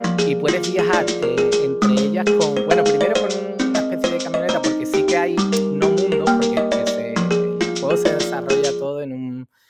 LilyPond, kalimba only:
\new Staff \with { instrumentName = "Kalimba" } { \time 12/8 \key f \dorian \tempo 4. = 135 << { f''8 aes'4. r8 aes'8 d''8 f'8 bes'4 aes'4~ | aes'8 c''4. r8 c''8 f''8 aes'8 d''4. r8 | r8 ees''4. r8 ees''8 c''8 ees'4. g'4~ | g'8 bes'4. r8 bes'8 g''8 bes'8 ees''4 d''4~ |
d''8 aes'4. r8 aes'8 d''8 f'4. r4 | } \\ { f4 r8 f'4 r8 f'4 r8 aes'4 r8 | aes4 r8 aes'4 r8 aes'4 r8 c''4 r8 | c'4 r8 c''4 r8 ees4 r8 g'4 r8 | g4 r8 g'4 r8 bes4 r8 d''4 r8 |
f4 r8 f'4 r8 f'4 r8 aes'4 r8 | } >> }